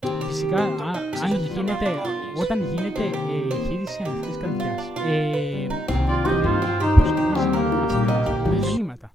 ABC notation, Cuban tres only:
X:1
M:4/4
L:1/8
Q:1/4=164
K:Cm
V:1 name="Cuban tres"
C G2 c2 E G =B- | =B F D F2 B2 E | C G2 c2 E G =B- | =B F D F2 B2 E |
C2 E2 C G2 G- | G B2 G e G2 c |]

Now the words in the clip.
Φυσικά, Τον- α- ξέρεις αν ότι τον γίνεται, αρκώνεις. όταν γίνεται ε, χείριση ανοιχτής καρδιάς, ε, το υ- υποστηρίζεται ο ασθενής από Μέσω- μηχανήματα.